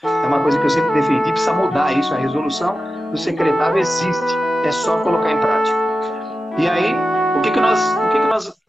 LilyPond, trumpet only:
\new Staff \with { instrumentName = "Trumpet" } { \time 4/4 \key e \dorian \tempo 4 = 144 a'4 b'4 a'2 | fis'4. r2 r8 | \tuplet 3/2 { a'4~ a'16 cis''16 } b'4 b'4. a'8 | a'2. r8 fis'8~ |
fis'2 fis'4 a'4 | }